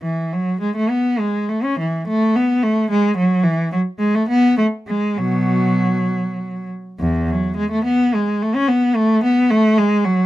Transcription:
\new Staff \with { instrumentName = "Cello" } { \clef bass \time 6/8 \key fis \dorian \tempo 4. = 70 << { e8 fis8 gis16 a16 b8 gis8 a16 cis'16 | e8 a8 b8 a8 gis8 fis8 | e8 fis8 gis16 a16 b8 a8 gis8 | fis2~ fis8 r8 |
e,8 fis8 gis16 a16 b8 gis8 a16 cis'16 | b8 a8 b8 a8 gis8 fis8 | } \\ { r2. | r2. | r2. | b,4. r4. |
r2. | r2. | } >> }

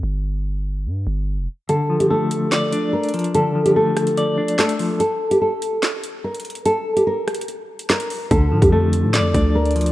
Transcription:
<<
  \new Staff \with { instrumentName = "Nylon-string guitar" } { \time 4/4 \key d \minor \tempo 4 = 145 r1 | a'8. g'16 a'2 bes'4 | a'8. g'16 a'2 a'4 | a'8. g'16 a'2 bes'4 |
a'8. g'16 bes'2 bes'4 | a'8. g'16 a'2 bes'4 | }
  \new Staff \with { instrumentName = "Clean electric guitar" } { \time 4/4 \key d \minor r1 | d8 f8 a4 d''8 d'4 f8 | d8 f8 a4 d''8 d'8 a8 f8 | r1 |
r1 | d8 f8 a4 d''8 d'4 f8 | }
  \new Staff \with { instrumentName = "808-style bass" } { \clef bass \time 4/4 \key d \minor g,,2 g,8 g,,8. f,,16 r8 | r1 | r1 | r1 |
r1 | d,8 a,16 f,4 a,16. f,16. d,4. | }
  \new DrumStaff \with { instrumentName = "Drums" } \drummode { \time 4/4 r4 r4 r4 r4 | hh8. hh16 r8 hh8 <hc hh sn>8 hh8 r16 hh32 hh32 hh32 hh32 hh16 | hh8. hh16 r8 <hh ss>16 hh16 hh8. hh16 <hc sn>16 hh16 hho8 | hh8. hh16 r8 hh8 <hc hh sn>8 hh8 r16 hh32 hh32 hh32 hh32 hh16 |
hh8. hh16 \tuplet 3/2 { r16 r16 r16 <hh ss>16 hh16 hh16 } hh8. hh16 <hc sn>16 hh16 hho8 | <hh bd>8. <hh bd>16 r8 hh8 <hc hh sn>8 <hh bd>8 r16 hh32 hh32 hh32 hh32 hh16 | }
>>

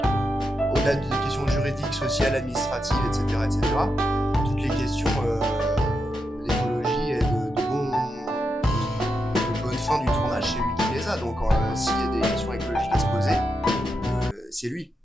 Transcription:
<<
  \new Staff \with { instrumentName = "Upright piano" } { \time 4/4 \key a \dorian \tempo 4 = 84 g''8. e''16 e''4 d''8. d''16 e''8. r16 | b''2 a''4 g''8. d''16~ | d''4 fis''4 fis''4 a''4 | c'''4 b''8. a''16 c'''8. b''16 a''4 |
g''4 e''8. g''16 g''8 fis''8 b''4 | }
  \new Staff \with { instrumentName = "Five-string banjo" } { \time 4/4 \key a \dorian g'4 a'8 g'4 e'4 d'8 | g'4 a'8 g'4 e'4 d'8 | a'4 b'8 a'4 fis'4 d'8 | e'8 fis'8 e'4 d'8 e'4 r8 |
e'8 g'8 e'4 d'8 e'4 r8 | }
  \new Staff \with { instrumentName = "Steel-string acoustic guitar" } { \time 4/4 \key a \dorian r1 | r1 | r1 | <a, e a c' e'>4 <e c' e'>8 <a c' e'>8 <e a c' e'>8 <a c' e'>8 <e a c'>4 |
<c e g c' e'>4 <e g e'>8 <g c' e'>8 <e g c' e'>8 <g c' e'>8 <e g c' e'>8 <b, fis b d' fis'>8 | }
  \new Staff \with { instrumentName = "Steel-string acoustic guitar" } { \clef bass \time 4/4 \key a \dorian << { r4 g2~ g8 d'8 | <d b d' e'>4 b2. | r4 a2~ a8 c'8 | e'8 c'4 e'4 e'8 e'8 e'8 |
g'8 g4 e'2 fis'8 | } \\ { <g, d>4 e4 g,4 e4 | g,4 d4 d,4 d4 | d,4 d4 a,4 d4 | a,4 e4 e,2 |
c4 e4 g,8 d8 c8 b,8 | } >> }
  \new Staff \with { instrumentName = "Upright bass" } { \clef bass \time 4/4 \key a \dorian g,,1 | g,,1 | d,2. r4 | a,,2 e,8 e,4. |
c,2 g,8 c,4 b,,8 | }
  \new DrumStaff \with { instrumentName = "Drums" } \drummode { \time 4/4 <bd sn>8 sn8 <bd sn>8 sn8 <bd sn>8 sn8 <bd sn>8 sn8 | <bd sn>8 sn8 <bd sn>8 sn8 <bd sn>8 sn8 <bd sn>8 sn16 sn16 | <bd sn>8 sn8 <bd sn>8 sn8 <bd sn>8 sn8 r4 | <cymc bd sn>8 sn8 sn16 sn16 sn8 <bd sn>8 sn8 sn16 sn16 sn8 |
<bd sn>8 sn8 sn8 sn8 <bd sn>8 sn8 sn16 sn16 sn16 sn16 | }
>>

